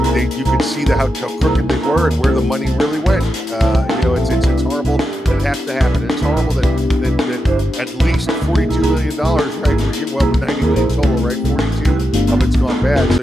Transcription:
<<
  \new Staff \with { instrumentName = "Clean electric guitar" } { \time 4/4 \key c \major \tempo 4 = 109 <c' e' bes'>16 r8 <c' e' bes'>16 r8 <c' e' bes'>16 r8. <c' e' bes'>16 r8 <c' e' bes'>16 <c' e' bes'>16 r16 | <c' e' a'>16 r8 <c' e' a'>16 r8 <c' e' b'>16 r8. <c' e' a'>16 r16 <c' e' a'>16 r8 <c' e' a'>16 | <d' e' b'>16 r8 <d' e' b'>16 r8 <d' e' b'>16 r8. <d' e' b'>16 r8 <d' e' b'>16 <d' e' b'>16 r16 | <d' e' b'>16 r8 <d' e' b'>16 r8 <d' e' c''>16 r8. <d' e' b'>16 r16 <d' e' b'>16 r8 <bes e' gis'>16 |
<bes e' gis'>16 r8 <bes e' gis'>16 r8 <bes e' gis'>16 r8. <bes e' gis'>16 r8 <bes e' gis'>16 <bes e' gis'>16 r16 | <c' e' a'>16 r8 <c' e' a'>16 r8 <c' e' b'>16 r8 <b f' a'>16 r8 <b f' a'>16 r8 <b f' a'>16 | }
  \new Staff \with { instrumentName = "FM electric piano" } { \time 4/4 \key c \major << { r1 | r2 r8 a''16 g''16 <g e' f''>16 <b g'>16 <c' a' e''>16 <e' c''>16~ | <e' c''>16 r2. r8. | r1 |
r2. <c' gis'>16 bes'16 <e' c''>16 <c' gis'>16~ | <c' gis'>16 r2. a'16 <b g'>16 <f d'>16 | } \\ { <bes dis' e' gis'>2~ <bes dis' e' gis'>8 <bes dis' e' gis'>4. | <a c' e' g'>2. r4 | <b d' e' g'>1 | <b d' e' g'>2.~ <b d' e' g'>8 <bes dis' e' gis'>8~ |
<bes dis' e' gis'>2.~ <bes dis' e' gis'>8 r8 | <a c' e' g'>2 <a b d' f'>4 r4 | } >> }
  \new Staff \with { instrumentName = "Fingered electric bass" } { \clef bass \time 4/4 \key c \major c,8 r16 c,16 r8 gis,,8 r8 c,8. r16 dis,8 | c,8 r16 c,16 r8 a,,8 r8 c,8 r16 e,16 bes,,16 b,,16 | c,8 r16 c,16 r8 g,,8 r8 b,,8 r16 d,16 bes,,16 b,,16 | c,8 r16 c,16 r8 g,,8 r8 b,,8 r16 d,16 c,16 b,,16 |
c,8 r16 c,16 r8 gis,,8 r8 c,8 r16 dis,16 bes,,16 b,,16 | c,8 r16 c,16 a,,8 c,8 g,,8 a,,8 r16 b,,16 f,,16 fis,,16 | }
  \new DrumStaff \with { instrumentName = "Drums" } \drummode { \time 4/4 hh16 hh16 hh16 hh16 sn16 hh16 <hh bd>16 hh16 hh16 hh16 <hh bd sn>16 <hh bd>16 sn16 hh16 hh16 hh16 | <hh bd>16 hh16 hh16 hh16 sn16 hh16 <hh bd>16 <hh sn>16 hh16 hh16 <hh bd sn>16 <hh bd>16 sn16 <hh bd>16 hh16 hh16 | <hh bd>16 hh16 hh16 hh16 sn16 hh16 <hh bd>16 hh16 hh16 hh16 <hh bd sn>16 <hh bd>16 sn16 hh16 hh16 hh16 | <hh bd>16 hh16 <hh bd>16 hh16 sn16 hh16 <hh bd>16 hh16 hh16 hh16 <hh bd sn>16 <hh bd>16 sn16 hh16 <hh bd>16 hh16 |
hh16 hh16 hh16 hh16 sn16 hh16 <hh bd>16 <hh sn>16 hh16 hh16 <hh bd>16 <hh bd>16 sn16 hh16 hh16 hh16 | <hh bd>16 hh16 hh16 hh16 sn16 hh16 <hh bd>16 hh16 hh16 hh16 <hh bd>16 <hh bd>16 sn8 sn16 sn16 | }
>>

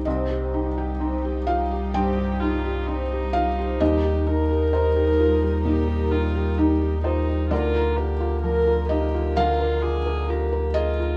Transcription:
<<
  \new Staff \with { instrumentName = "Harp" } { \time 4/4 \key c \minor \tempo 4 = 64 <c' ees' g' c''>16 c''16 g'16 g'16 c'8 g'16 g'16 c'16 g'16 ees'16 ees'16 c'8 ees'16 c''16 | ees'16 ees''16 bes'16 bes'16 ees'8 bes'16 bes'16 ees'16 bes'16 g'16 g'16 ees'8 g'16 ees''16 | bes'16 bes''16 f''16 f''16 bes'8 f''16 f''16 bes'16 f''16 d'''8 bes'8. bes''16 | }
  \new Staff \with { instrumentName = "Felt piano" } { \time 4/4 \key c \minor << { ees''4. f''8 g''4. f''8 | ees''4 c''2 r8 c''8 | d''4. ees''8 f''4. ees''8 | } \\ { c,16 g'16 ees'16 g'16 ees'16 g'16 f'16 g'16 g,16 g'16 ees'16 g'16 ees'16 g'16 f'16 g'16 | ees,16 g'16 ees'16 g'16 ees'16 g'16 f'16 g'16 bes,16 g'16 ees'16 g'16 ees'16 g'16 f'16 g'16 | d,16 f'16 bes'16 f'16 f16 f'16 ees'16 f'16 d,16 bes'16 f'16 bes'16 f'16 bes'16 aes'16 f'16 | } >> }
  \new Staff \with { instrumentName = "Viola" } { \time 4/4 \key c \minor r2 g'8 f'8 ees'4 | g'8 bes'4. g'8 f'8 g'8 ees'8 | f'8 g'8 bes'8 g'8 f'8 aes'8 g'8 f'8 | }
  \new Staff \with { instrumentName = "String section" } { \time 4/4 \key c \minor <g ees' g'>1 | <g ees' bes'>1 | <d f bes'>1 | }
  \new Staff \with { instrumentName = "Sub bass" } { \clef bass \time 4/4 \key c \minor c,1 | ees,1 | d,1 | }
>>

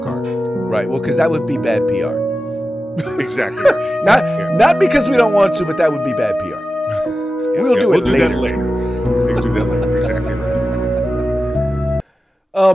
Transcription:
<<
  \new Staff \with { instrumentName = "Soft synth lead" } { \time 4/4 \key b \major \tempo 4 = 60 ais'4 b'4 cis''4 r8 dis''8~ | dis''2. b'4 | ais'4 b'4 cis''4 dis''8 e''8 | }
  \new Staff \with { instrumentName = "Grand piano" } { \time 4/4 \key b \major b,8 fis8 ais,8 dis'4. fis'4 | e8 b8 dis'8 gis'4. dis'4 | b,8 fis8 ais,8 dis'4. fis'4 | }
  \new Staff \with { instrumentName = "String section" } { \clef bass \time 4/4 \key b \major r1 | r1 | <dis fis>1 | }
  \new Staff \with { instrumentName = "Fretless electric bass" } { \clef bass \time 4/4 \key b \major r1 | r1 | b,,4 b,,4. b,,4 cis,8 | }
>>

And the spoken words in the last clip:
card. Right. Well, because that would be bad PR. exactly right. not yeah. not because we don't want to, but that would be bad PR. Yeah, we'll yeah, do we'll it do later. that later. Can do that later. Exactly right. Oh